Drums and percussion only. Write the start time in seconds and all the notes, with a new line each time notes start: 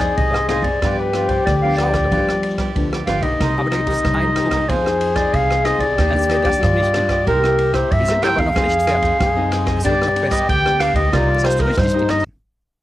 0.00 kick, cross-stick, ride
0.17 kick, ride
0.34 cross-stick
0.49 cross-stick, ride
0.64 kick, ride
0.82 kick, cross-stick, ride
1.13 cross-stick, ride
1.29 kick, ride
1.47 kick, cross-stick, ride
1.78 cross-stick, ride
1.93 kick, cross-stick, ride
2.12 kick, ride
2.29 cross-stick
2.43 ride
2.58 kick, cross-stick, ride
2.76 kick, ride
2.93 cross-stick
3.07 cross-stick, ride
3.22 kick, ride
3.40 kick, cross-stick, ride
3.72 cross-stick, ride
3.87 kick, ride
4.05 kick, cross-stick, ride
4.36 cross-stick, ride
4.51 kick, cross-stick, ride
4.69 kick, ride
4.86 cross-stick
5.01 ride
5.16 kick, cross-stick, ride
5.34 kick, ride
5.51 cross-stick
5.65 cross-stick, ride
5.80 kick, ride
5.98 kick, cross-stick, ride
6.30 cross-stick, ride
6.45 kick, ride
6.63 kick, cross-stick, ride
6.94 cross-stick, ride
7.09 kick, cross-stick, ride
7.27 kick, ride
7.44 cross-stick
7.59 ride
7.74 kick, cross-stick, ride
7.91 kick, ride
8.08 cross-stick
8.23 cross-stick, ride
8.38 kick, ride
8.56 kick, cross-stick, ride
8.87 cross-stick, ride
9.02 kick, ride
9.20 kick, cross-stick, ride
9.52 cross-stick, ride
9.67 kick, cross-stick, ride
9.85 kick, ride
10.02 cross-stick
10.16 ride
10.31 kick, cross-stick, ride
10.49 kick, ride
10.66 cross-stick
10.80 cross-stick, ride
10.95 kick, ride
11.13 kick, cross-stick, ride
11.45 cross-stick, ride
11.60 kick, ride
11.78 kick, cross-stick, ride
12.09 cross-stick, ride